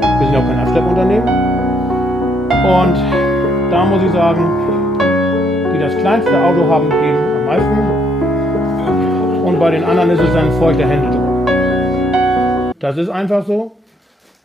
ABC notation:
X:1
M:4/4
L:1/8
Q:1/4=94
K:Bdor
V:1 name="Grand piano"
g4 f4 | ^e2 c3 z3 | c4 B2 A2 | G4 F3 A |
B4 c2 f2 |]
V:2 name="Grand piano"
B,,, B, F B, F,, B, F B, | C,, G, ^E G, G,, G, E G, | F,, A, F A, C, A, F A, | C,, G, E G, F,, A, G A, |
(3B,,, F C (3F B, F (3F,, F C (3F B, F |]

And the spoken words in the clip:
wir sind auch kein Abschleppunternehmen. Und da muss ich sagen, die das kleinste Auto haben, geben am meisten. Und bei den anderen ist es dann feuchter Händedruck. Das ist einfach so.